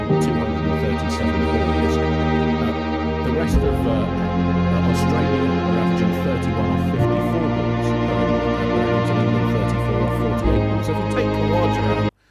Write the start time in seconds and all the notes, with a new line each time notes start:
0.09 D#2 D#3 A#3 D#4 G4 A#4
1.82 A#3 G4
3.54 F1 F2 C4 F4 G#4, taiko
5.26 C4 G#4
6.98 A#1 A#2 D4 F4 A#4
8.73 D4 F4
10.44 G#1 G#2 C4 D#4 G#4 C5, taiko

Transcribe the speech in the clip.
237 balls. uh, the rest of uh, uh, Australia are averaging 31 off 54 balls per, England, uh, per innings, and England 34 off 48 balls. So if you take Khawaja out,